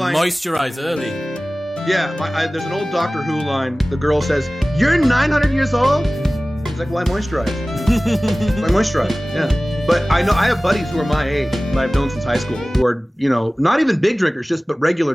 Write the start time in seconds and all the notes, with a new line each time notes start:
0.55 C3
0.96 E3 G3 D4 E4 C5
1.36 G2 D5
1.76 E3 G3 D4 E4 E5
1.99 C5
2.18 G2 D5
2.39 F5
2.58 D3 G3 B3 G4 G5
2.79 B3 G4
3.00 A2 G5
3.40 G2
3.80 F1 F2, kick, closed hi-hat
4.21 F3 A3 C4 F4 C5, cross-stick, closed hi-hat
4.42 closed hi-hat
4.61 B1 E2 D5, kick, closed hi-hat
5.03 A1 F2 E5, cross-stick, closed hi-hat
5.24 D5
5.43 G1 G2 D5, kick, closed hi-hat
5.84 D3 G3 B3 G4, cross-stick, closed hi-hat
6.04 kick, closed hi-hat
6.25 D2 A2, kick, closed hi-hat
6.65 B2, cross-stick, closed hi-hat
7.06 C2 C3, kick, crash
7.26 closed hi-hat
7.46 E3 G3 D4 E4 C5, snare, closed hi-hat
7.67 E5, closed hi-hat
7.87 G1 B2, kick, closed hi-hat
8.08 D5, closed hi-hat
8.28 A2, snare, closed hi-hat
8.48 C5, kick, closed hi-hat
8.68 G1 G2 D5, kick, closed hi-hat
8.89 closed hi-hat
9.08 D3 G3 B3 G4, snare, closed hi-hat
9.29 B3 G4, closed hi-hat
9.50 A1 D3, kick, closed hi-hat
9.70 closed hi-hat
9.90 G1 D3 G3 B3 G4, snare, closed hi-hat
10.11 B3 G4 G5, kick, closed hi-hat
10.31 F1 F2 A#4 D5 F5, kick, closed hi-hat
10.52 closed hi-hat
10.71 F3 A3 C4 F4, snare, closed hi-hat
10.91 C4 F4, closed hi-hat
11.12 C2 C3 E5, kick, closed hi-hat
11.33 D5, closed hi-hat
11.52 F3 A3 C4 F4, snare, closed hi-hat
11.73 C5, kick, closed hi-hat
11.93 G1 G2 B4, kick, closed hi-hat
12.14 D5, closed hi-hat
12.34 D3 G3 B3 G4 B4, snare, closed hi-hat
12.54 B3 G4 B4, closed hi-hat
12.75 D2 A2, kick, closed hi-hat